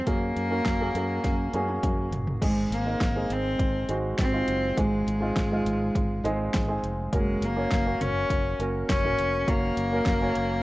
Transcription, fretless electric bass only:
0.07 0.31 F#2 medium
0.36 0.60 F#2 medium
0.66 0.90 F#2 medium
0.94 1.19 F#2 medium
1.24 1.48 F#2 medium
1.53 1.78 F#2 medium
1.83 2.07 F#2 medium
2.11 2.36 F#1 medium
2.42 2.66 G#1 medium
2.70 2.95 G#1 medium
3.00 3.25 G#1 medium
3.30 3.54 G#1 medium
3.59 3.83 G#1 medium
3.89 4.13 G#1 medium
4.18 4.42 G#1 medium
4.48 4.72 F#1 medium
4.77 5.01 G#1 medium
5.06 5.30 G#1 medium
5.36 5.60 G#1 medium
5.65 5.89 G#1 medium
5.95 6.19 G#1 medium
6.24 6.48 G#1 medium
6.54 6.78 G#1 medium
6.83 7.07 F1 medium
7.13 7.37 F#1 medium
7.41 7.66 F#1 medium
7.71 7.95 F#1 medium
8.01 8.25 F#1 medium
8.30 8.54 F#1 medium
8.59 8.83 F#1 medium
8.89 9.13 F#1 medium
9.19 9.43 F1 medium
9.48 9.72 F#1 medium
9.77 10.01 F#1 medium
10.06 10.30 F#1 medium
10.36 10.60 F#1 medium

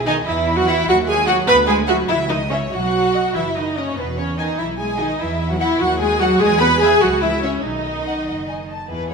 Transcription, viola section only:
0.06 0.14 D#4 loud
0.26 0.56 E4 medium
0.57 0.67 F#4 loud
0.68 0.88 E4 loud
0.89 0.96 F#4 loud
1.08 1.27 G#4 loud
1.27 1.35 F#4 loud
1.47 1.55 B4 loud
1.68 1.76 G#4 loud
1.88 1.96 F#4 loud
2.09 2.17 E4 loud
2.29 2.37 D#4 medium
2.50 2.58 C#4 medium
2.72 3.33 F#4 medium
3.35 3.56 E4 medium
3.56 3.76 D#4 medium
3.78 3.98 C#4 medium
3.98 4.06 B3 medium
4.18 4.38 C#4 medium
4.38 4.58 D#4 medium
4.59 4.79 E4 medium
4.80 4.99 G#4 medium
5.00 5.20 D#4 medium
5.20 5.50 E4 medium
5.52 5.61 F#4 medium
5.59 5.79 E4 loud
5.79 5.99 F#4 loud
5.99 6.19 G#4 loud
6.20 6.40 F#4 loud
6.40 6.60 G#4 loud
6.61 6.81 B4 loud
6.80 7.00 G#4 loud
7.02 7.22 F#4 loud
7.21 7.42 E4 medium
7.43 7.64 C#4 medium
7.63 8.69 D#4 medium
8.91 9.09 E3 soft
8.91 9.09 B3 soft

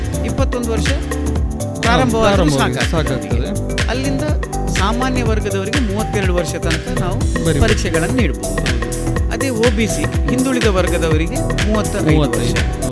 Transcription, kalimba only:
0.14 0.27 D5 medium
0.38 0.52 D4 medium
0.53 0.62 A4 medium
0.77 0.86 D4 loud
1.01 1.07 D4 medium
1.11 1.25 A4 medium
1.35 1.49 C4 medium
1.60 1.73 D5 medium
1.84 1.98 D4 medium
1.99 2.08 A4 medium
2.23 2.32 D4 loud
2.48 2.53 D4 medium
2.57 2.71 A4 medium
2.82 2.95 C4 medium
3.06 3.19 D5 medium
3.30 3.45 G4 medium
3.45 3.54 D5 medium
3.70 3.79 G4 loud
3.94 3.99 G4 medium
4.04 4.18 D5 medium
4.28 4.41 F#4 medium
4.53 4.66 G5 medium
4.77 4.91 G4 medium
4.91 5.01 D5 medium
5.16 5.25 G4 loud
5.40 5.46 G4 medium
5.50 5.64 D5 medium
5.75 5.88 F#4 medium
5.99 6.12 G5 medium
6.24 6.37 G4 medium
6.38 6.47 D5 medium
6.63 6.71 G4 loud
6.87 6.92 G4 medium
6.97 7.11 D5 medium
7.21 7.35 E4 medium
7.36 7.45 B4 medium
7.60 7.69 E4 loud
7.85 7.90 E4 medium
7.94 8.08 B4 medium
8.19 8.32 D4 medium
8.44 8.57 E5 medium
8.68 8.82 E4 medium
8.83 8.91 B4 medium
9.07 9.16 E4 loud
9.31 9.36 E4 medium
9.41 9.55 B4 medium
9.65 9.78 D4 medium
9.90 10.03 E5 medium
10.14 10.28 E4 medium
10.29 10.37 B4 medium
10.53 10.62 E4 loud
10.77 10.83 E4 medium
10.87 11.01 B4 medium
11.12 11.25 D4 medium
11.36 11.49 E5 medium
11.60 11.74 E4 medium
11.75 11.84 B4 medium
11.99 12.08 E4 loud
12.24 12.29 E4 medium
12.34 12.47 B4 medium
12.58 12.71 D4 medium
12.82 12.89 E5 medium

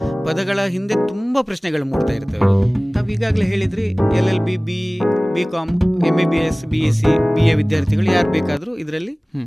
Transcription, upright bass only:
0.03 1.01 C3 medium
1.93 2.05 D#3 medium
2.08 2.27 C#3 medium
2.28 2.41 E2 medium
2.41 2.62 G2 medium
2.62 2.74 B2 medium
2.75 2.94 C#3 medium
2.95 3.07 B2 medium
3.09 3.29 A2 medium
3.30 3.42 F#2 medium
3.43 3.63 G#2 medium
3.64 3.76 F2 medium
3.78 3.97 F#2 medium
3.98 4.10 G#2 medium
4.11 5.09 A2 medium
5.68 5.80 F3 medium
5.81 6.02 F#3 loud
6.02 6.16 D#3 loud
6.16 6.36 E3 medium
6.37 6.49 D3 medium
6.50 6.70 C3 medium
6.71 6.83 B2 medium
6.84 7.04 A2 medium
7.04 7.16 C#3 loud
7.18 7.39 B2 medium
7.39 7.51 A2 medium
7.52 7.73 G#2 medium
7.73 7.85 F#2 medium
7.87 8.07 G#2 medium
8.07 8.19 G2 medium
8.21 8.52 F#2 medium

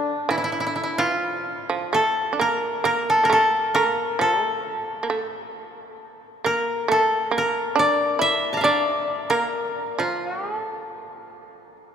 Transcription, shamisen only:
0.00 0.24 D3 soft
0.29 0.72 E3 medium
0.72 0.95 D3 medium
0.99 1.15 E3 soft
1.15 1.65 F3 soft
1.70 1.91 F3 medium
1.93 2.29 A3 medium
2.33 2.39 D4 soft
2.40 2.81 A#3 medium
2.84 3.19 A#3 medium
3.23 3.29 A#3 soft
3.30 3.71 A3 medium
3.75 4.16 A#3 medium
4.19 4.45 F3 medium
4.45 4.97 A3 medium
5.03 5.09 A#3 soft
5.10 5.51 A3 medium
6.44 6.85 A#3 medium
6.88 7.29 A3 medium
7.31 7.72 A#3 medium
7.76 8.16 D4 medium
8.19 8.60 E4 medium
8.64 9.26 D4 medium
9.30 9.94 A#3 medium
9.99 10.56 F3 medium
10.56 11.76 A3 medium

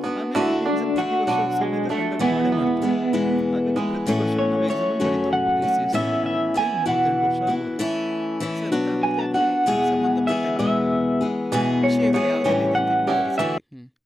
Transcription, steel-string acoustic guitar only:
0.04 0.35 B3 soft
0.04 0.35 D4 soft
0.04 0.35 F#4 medium
0.35 0.95 D3 medium
0.35 0.96 A3 medium
0.35 0.97 D4 medium
0.35 0.98 F#4 medium
0.96 1.27 D3 medium
0.96 1.28 A3 medium
0.96 1.27 D4 medium
0.96 1.26 F#4 medium
1.27 1.91 B2 medium
1.27 1.90 F#3 medium
1.27 1.89 D4 medium
1.27 1.88 F#4 medium
1.89 2.20 A3 soft
1.89 2.20 D4 soft
1.89 2.20 F#4 soft
2.19 2.82 E2 medium
2.19 2.82 B2 medium
2.19 2.80 E3 medium
2.19 2.81 G#3 medium
2.19 2.82 B3 medium
2.19 2.83 E4 medium
2.82 3.13 E3 medium
2.82 3.13 G#3 medium
2.82 3.13 B3 medium
2.82 3.12 E4 medium
3.13 3.77 E2 medium
3.13 3.76 B2 medium
3.13 3.76 E3 medium
3.13 3.76 G#3 medium
3.13 3.75 B3 medium
3.13 3.75 E4 medium
3.76 4.06 E3 soft
3.76 4.07 G#3 soft
3.76 4.07 B3 soft
3.76 4.07 E4 medium
4.06 4.69 A2 medium
4.06 4.67 E3 medium
4.06 4.69 A3 medium
4.06 4.69 C#4 medium
4.06 4.70 F#4 loud
4.68 5.00 E3 medium
4.68 5.00 A3 medium
4.68 4.99 C#4 medium
4.68 4.99 F#4 medium
5.00 5.63 F#2 medium
5.00 5.63 C#3 medium
5.00 5.63 F#3 medium
5.00 5.63 A3 medium
5.00 5.62 C#4 medium
5.00 5.61 F#4 medium
5.62 5.93 F#3 soft
5.62 5.93 A3 soft
5.62 5.93 C#4 soft
5.62 5.93 F#4 medium
5.92 6.55 A2 medium
5.92 6.53 E3 medium
5.92 6.54 B3 medium
5.92 6.55 C#4 medium
5.92 6.55 E4 medium
6.54 6.86 E3 medium
6.54 6.85 B3 medium
6.54 6.85 C#4 medium
6.54 6.84 E4 medium
6.86 7.49 E2 medium
6.86 7.49 B2 medium
6.86 7.49 E3 medium
6.86 7.48 B3 medium
6.86 7.47 E4 medium
6.86 7.46 F#4 medium
7.47 7.78 E3 soft
7.47 7.79 B3 soft
7.47 7.79 E4 soft
7.47 7.79 F#4 medium
7.79 8.39 E3 medium
7.79 8.40 A3 loud
7.79 8.41 C#4 loud
7.79 8.42 E4 loud
8.40 8.72 E3 medium
8.40 8.72 A3 medium
8.40 8.72 C#4 medium
8.40 8.71 E4 medium
8.72 9.35 B2 medium
8.72 9.35 F#3 medium
8.72 9.37 B3 medium
8.72 9.34 D4 medium
8.72 9.33 F#4 medium
9.34 9.66 B3 soft
9.34 9.66 D4 soft
9.34 9.65 F#4 medium
9.66 10.28 E2 medium
9.66 10.28 B2 medium
9.66 10.27 E3 medium
9.66 10.27 G#3 medium
9.66 10.28 B3 medium
9.66 10.29 G#4 medium
10.28 10.58 E3 medium
10.28 10.58 G#3 medium
10.28 10.58 B3 medium
10.28 10.58 G#4 medium
10.59 11.22 E2 medium
10.59 11.22 B2 medium
10.59 11.23 E3 medium
10.59 11.21 G#3 medium
10.59 11.20 B3 medium
10.59 11.19 G#4 medium
11.21 11.51 E3 soft
11.21 11.52 G#3 soft
11.21 11.52 B3 soft
11.21 11.52 G#4 soft
11.52 12.14 E2 medium
11.52 12.14 B2 medium
11.52 12.13 E3 medium
11.52 12.13 G#3 loud
11.52 12.14 B3 medium
11.52 12.15 G#4 medium
12.13 12.45 E3 medium
12.13 12.45 G#3 medium
12.13 12.44 B3 medium
12.13 12.44 G#4 medium
12.44 13.08 A2 medium
12.44 13.08 E3 medium
12.44 13.08 G3 medium
12.44 13.07 C#4 medium
12.44 13.06 G4 medium
13.07 13.39 G3 soft
13.07 13.39 C#4 soft
13.07 13.38 G4 medium
13.39 13.58 D3 medium
13.39 13.58 E3 medium
13.39 13.58 A3 medium
13.39 13.58 D4 medium
13.39 13.58 F#4 medium

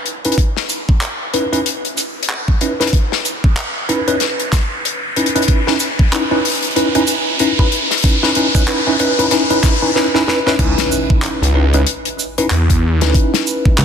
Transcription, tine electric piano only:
0.25 0.38 C#4 medium
0.25 0.38 D#4 medium
0.25 0.38 E4 medium
0.25 0.38 B4 medium
1.34 1.44 C#4 medium
1.34 1.44 D#4 medium
1.34 1.44 E4 medium
1.34 1.44 B4 medium
1.53 1.60 C#4 medium
1.53 1.60 D#4 medium
1.53 1.60 E4 medium
1.53 1.60 B4 loud
2.61 2.72 C#4 medium
2.61 2.72 D#4 medium
2.61 2.72 E4 medium
2.61 2.72 B4 medium
2.80 2.87 C#4 medium
2.80 2.87 D#4 medium
2.80 2.87 E4 medium
2.80 2.87 B4 loud
3.89 3.99 C#4 medium
3.89 3.99 D#4 medium
3.89 3.99 E4 medium
3.89 3.99 B4 medium
4.08 4.15 C#4 medium
4.08 4.15 D#4 medium
4.08 4.15 E4 medium
4.08 4.15 B4 loud
5.16 5.27 C#4 medium
5.16 5.27 D#4 medium
5.16 5.27 E4 medium
5.16 5.27 B4 medium
5.35 5.43 C#4 loud
5.35 5.43 D#4 medium
5.35 5.43 E4 medium
5.35 5.43 B4 loud
5.48 5.59 C#4 medium
5.48 5.59 D#4 medium
5.48 5.59 E4 medium
5.48 5.59 B4 medium
5.67 5.74 C#4 medium
5.67 5.74 D#4 medium
5.67 5.74 E4 medium
5.67 5.74 B4 loud
6.12 6.23 C#4 medium
6.12 6.23 D#4 medium
6.12 6.23 E4 medium
6.12 6.23 B4 medium
6.31 6.38 C#4 loud
6.31 6.38 D#4 medium
6.31 6.38 E4 medium
6.31 6.38 B4 loud
6.76 6.87 C#4 medium
6.76 6.87 D#4 medium
6.76 6.87 E4 medium
6.76 6.87 B4 loud
6.95 7.02 C#4 loud
6.95 7.02 D#4 medium
6.95 7.02 E4 medium
6.95 7.02 B4 loud
7.40 7.50 C#4 medium
7.40 7.50 D#4 medium
7.40 7.50 E4 medium
7.40 7.50 B4 medium
7.59 7.66 C#4 loud
7.59 7.66 D#4 medium
7.59 7.66 E4 medium
7.59 7.66 B4 loud
8.04 8.14 C#4 medium
8.04 8.14 D#4 medium
8.04 8.14 E4 medium
8.04 8.14 B4 medium
8.23 8.30 C#4 loud
8.23 8.30 D#4 medium
8.23 8.30 E4 medium
8.23 8.30 B4 loud
8.36 8.46 C#4 medium
8.36 8.46 D#4 medium
8.36 8.46 E4 medium
8.36 8.46 B4 medium
8.55 8.62 C#4 loud
8.55 8.62 D#4 medium
8.55 8.62 E4 loud
8.55 8.62 B4 loud
8.68 8.78 C#4 medium
8.68 8.78 D#4 medium
8.68 8.78 E4 medium
8.68 8.78 B4 loud
8.87 8.94 C#4 loud
8.87 8.94 D#4 medium
8.87 8.94 E4 medium
8.87 8.94 B4 loud
9.00 9.10 C#4 medium
9.00 9.10 D#4 medium
9.00 9.10 E4 medium
9.00 9.10 B4 medium
9.19 9.26 C#4 loud
9.19 9.26 D#4 medium
9.19 9.26 E4 loud
9.19 9.26 B4 loud
9.31 9.42 C#4 medium
9.31 9.42 D#4 medium
9.31 9.42 E4 medium
9.31 9.42 B4 loud
9.50 9.57 C#4 loud
9.50 9.58 D#4 medium
9.50 9.57 E4 loud
9.50 9.57 B4 loud
9.63 9.74 C#4 medium
9.63 9.74 E4 medium
9.63 9.74 B4 loud
9.82 9.89 C#4 loud
9.82 9.89 D#4 loud
9.82 9.89 E4 medium
9.82 9.89 B4 loud
9.95 10.06 C#4 medium
9.95 10.06 D#4 medium
9.95 10.06 E4 medium
9.95 10.06 B4 loud
10.14 10.21 C#4 loud
10.14 10.21 D#4 medium
10.14 10.21 E4 loud
10.14 10.21 B4 loud
10.28 10.38 C#4 medium
10.28 10.38 D#4 medium
10.28 10.38 E4 medium
10.28 10.38 B4 loud
10.46 10.53 C#4 loud
10.46 10.53 D#4 medium
10.46 10.53 E4 medium
10.46 10.53 B4 loud
10.59 11.50 C#4 loud
10.59 11.50 D#4 medium
10.59 11.50 E4 medium
10.59 11.50 B4 loud
11.55 11.65 C#4 medium
11.55 11.65 D#4 medium
11.55 11.65 E4 medium
11.55 11.65 B4 medium
11.74 11.81 C#4 loud
11.74 11.81 D#4 medium
11.74 11.81 E4 medium
11.74 11.81 B4 loud
12.38 12.45 C#4 medium
12.38 12.45 D#4 medium
12.38 12.45 E4 medium
12.38 12.45 B4 medium
13.02 13.85 C#4 medium
13.02 13.85 D#4 medium
13.02 13.85 E4 medium
13.02 13.85 B4 loud

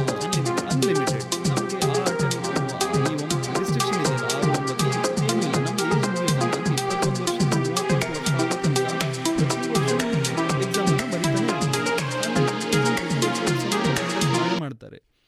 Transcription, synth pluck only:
0.08 0.17 C5 medium
0.46 0.51 F4 medium
0.82 0.88 G4 loud
0.95 1.00 G#4 medium
1.07 1.16 C5 loud
1.32 1.44 F4 loud
1.57 1.66 F4 loud
1.82 1.87 G4 loud
1.95 2.03 G#4 loud
2.06 2.15 C5 loud
2.44 2.49 F4 medium
2.81 2.86 G4 loud
2.94 2.99 G#4 medium
3.06 3.14 C5 loud
3.31 3.43 F4 loud
3.55 3.64 F4 loud
3.80 3.85 G4 loud
3.93 4.01 G#4 loud
4.05 4.14 C5 loud
4.42 4.47 F4 medium
4.79 4.85 G4 loud
4.92 4.97 G#4 medium
5.04 5.13 C5 loud
5.29 5.41 F4 loud
5.54 5.62 F4 loud
5.78 5.84 G4 loud
5.91 5.99 G#4 loud
6.03 6.12 C5 loud
6.41 6.46 F4 medium
6.78 6.83 G4 loud
6.90 6.95 G#4 medium
7.02 7.11 C5 loud
7.27 7.39 F4 loud
7.52 7.61 E4 loud
7.77 7.82 G4 loud
7.89 7.98 C5 loud
8.01 8.10 E5 loud
8.39 8.44 E4 medium
8.51 8.56 C5 medium
8.76 8.81 G4 loud
9.01 9.09 E5 loud
9.26 9.38 E4 loud
9.50 9.59 E4 loud
9.75 9.80 G4 loud
9.88 9.96 C5 loud
10.00 10.09 E5 loud
10.37 10.42 E4 medium
10.49 10.55 C5 medium
10.74 10.79 G4 loud
10.99 11.08 E5 loud
11.24 11.36 E4 loud
11.49 11.57 F4 loud
11.73 11.79 G#4 loud
11.86 11.95 A#4 loud
11.98 12.07 C#5 loud
12.36 12.41 F4 medium
12.48 12.53 A#4 medium
12.73 12.78 G#4 loud
12.97 13.06 C#5 loud
13.22 13.34 F4 loud
13.47 13.56 F4 loud
13.72 13.77 G#4 loud
13.85 13.93 A#4 loud
13.97 14.05 C#5 loud
14.34 14.39 F4 medium

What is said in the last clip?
ಅನ್ಲಿಮಿಟೆಡ್ ಅನ್ಲಿಮಿಟೆಡ್ ನಮಗೆ ಆ ಅಟೆಂಪ್ ಈ ಒಮ್ ರಿಸ್ಟ್ರಿಕ್ಷನ್ ಇದೆಯಲ್ಲ ಆರು ಒಂಬತ್ತು ಇದೇನೂ ಇಲ್ಲ. ನಮ್ದು ಏಜ್ ಮುಗಿಯೋ ತನಕ ಅಂದರೆ ಇಪ್ಪತ್ತೊಂದು ವರ್ಷದಿಂದ ಮೂವತ್ತೆಂಟು ವರ್ಷ ಆಗೋ ತನಕ ಪ್ರತಿ ವರ್ಷವೂ ಈ ಎಕ್ಸಾಮನ್ನು ಬರಿತಾನೆ ಇರ್ಬೋದು. ಆಮೇಲೆ ಈ ಎಕ್ಸಾಮ್ ಪ್ರತಿ ವರ್ಷ ಸಮೇತ ಕಂಡಕ್ಟ್ ಮಾಡೇ ಮಾಡ್ತಾರೆ.